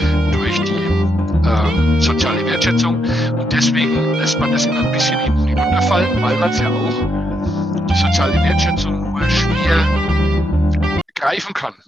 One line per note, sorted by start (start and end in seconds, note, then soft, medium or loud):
0.00 0.35 D#2 medium
0.00 0.28 G2 medium
0.00 0.28 D3 loud
0.00 0.31 A#4 loud
0.31 0.44 G2 medium
0.31 0.44 D3 medium
0.31 0.46 G4 medium
0.46 0.79 G2 medium
0.46 0.71 G2 medium
0.46 0.72 E3 medium
0.46 0.61 F4 medium
0.64 0.76 G4 medium
0.75 0.88 G2 medium
0.75 0.88 E3 medium
0.75 1.00 G4 medium
0.89 1.22 F2 medium
0.89 1.15 G2 medium
0.89 1.15 D3 medium
1.18 1.32 G2 medium
1.18 1.32 D3 medium
1.33 1.66 D#2 medium
1.33 1.59 G2 medium
1.33 1.59 E3 medium
1.62 1.75 G2 medium
1.62 1.76 E3 medium
1.62 2.06 A#4 loud
1.76 2.10 D#2 medium
1.76 2.03 D#3 medium
1.76 2.03 A#3 medium
2.05 2.19 D#3 medium
2.05 2.19 A#3 medium
2.05 2.21 G4 medium
2.21 2.54 G2 medium
2.21 2.46 D#3 medium
2.21 2.47 C4 medium
2.21 2.36 F4 medium
2.38 2.51 G4 medium
2.50 2.63 D#3 medium
2.50 2.63 C4 medium
2.50 2.75 A#4 medium
2.64 2.97 A#2 medium
2.64 2.90 D#3 medium
2.64 2.90 A#3 medium
2.93 3.06 D#3 medium
2.93 3.07 A#3 medium
3.08 3.42 A#2 medium
3.08 3.34 D#3 medium
3.08 3.34 C4 medium
3.37 3.50 D#3 medium
3.37 3.51 C4 medium
3.52 3.85 C3 medium
3.52 3.78 D#3 medium
3.52 3.78 A#3 medium
3.80 3.94 D#3 medium
3.80 3.94 A#3 medium
3.80 4.11 G4 medium
3.95 4.29 D#3 medium
3.95 4.21 D#3 medium
3.95 4.22 C4 medium
4.14 4.40 A#4 medium
4.24 4.38 D#3 medium
4.24 4.38 C4 medium
4.39 4.72 C#3 medium
4.39 4.65 D#3 medium
4.39 4.65 A#3 medium
4.44 4.56 C5 medium
4.57 4.70 D5 medium
4.68 4.82 D#3 medium
4.68 4.82 A#3 medium
4.72 4.99 D#5 medium
4.82 5.16 C3 medium
4.82 5.09 D#3 medium
4.82 5.09 C4 medium
5.00 5.22 G5 medium
5.12 5.25 D#3 medium
5.12 5.26 C4 medium
5.26 5.60 D2 medium
5.26 5.53 D3 medium
5.26 5.53 A3 medium
5.56 5.69 D3 medium
5.56 5.69 A3 medium
5.56 5.85 F#5 medium
5.70 6.04 F#2 medium
5.70 5.96 D3 medium
5.70 5.97 B3 medium
5.88 6.01 D5 medium
6.00 6.13 D3 medium
6.00 6.13 B3 loud
6.00 6.15 C5 medium
6.14 6.47 A2 medium
6.14 6.40 D3 medium
6.14 6.41 A3 medium
6.14 6.30 F#4 medium
6.31 6.44 C5 medium
6.44 6.57 D3 medium
6.44 6.57 A3 medium
6.44 6.59 F#4 medium
6.57 6.91 A2 loud
6.57 6.84 D3 medium
6.57 6.84 B3 medium
6.57 7.01 F#4 loud
6.87 7.00 D3 medium
6.87 7.01 B3 medium
7.02 7.35 G1 loud
7.02 7.28 G2 medium
7.02 7.28 D3 medium
7.31 7.44 G2 medium
7.31 7.44 D3 medium
7.46 7.79 G2 medium
7.46 7.72 G2 medium
7.46 7.72 E3 medium
7.75 7.88 G2 medium
7.75 7.88 E3 medium
7.89 8.23 F2 medium
7.89 8.15 G2 medium
7.89 8.15 D3 medium
7.89 8.04 G5 loud
8.07 8.20 F5 medium
8.17 8.31 G2 medium
8.17 8.32 D3 medium
8.22 8.34 D5 medium
8.33 8.66 D#2 medium
8.33 8.59 G2 medium
8.33 8.59 E3 medium
8.33 8.49 F5 medium
8.50 8.72 G5 medium
8.62 8.75 G2 medium
8.62 8.75 E3 medium
8.77 9.10 G1 medium
8.77 9.03 G2 medium
8.77 9.03 D3 loud
9.05 9.19 G2 medium
9.05 9.19 D3 medium
9.20 9.54 A#1 medium
9.20 9.46 G2 medium
9.20 9.47 E3 medium
9.20 9.36 C5 medium
9.37 9.50 G4 medium
9.49 9.63 G2 medium
9.49 9.63 E3 medium
9.49 9.65 C5 medium
9.64 9.98 D2 medium
9.64 9.90 G2 medium
9.64 9.91 D3 medium
9.64 9.80 G4 medium
9.80 9.94 C5 medium
9.92 10.06 G2 medium
9.92 10.07 D3 medium
9.92 10.08 G4 medium
10.08 10.41 D2 loud
10.08 10.34 G2 medium
10.08 10.34 E3 medium
10.08 10.37 G4 medium
10.37 10.50 G2 medium
10.37 10.51 E3 medium
10.52 10.85 D#2 medium
10.52 10.78 G2 medium
10.52 10.78 D3 medium
10.81 10.94 G2 medium
10.81 10.95 D3 medium
10.81 10.97 G4 medium
10.95 11.01 G2 medium
10.95 11.01 E3 medium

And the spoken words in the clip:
durch die ähm, soziale Wertschätzung. Und deswegen lässt man das immer ein bisschen hinten hinunterfallen, weil man es ja auch, die soziale Wertschätzung nur schwer greifen kann.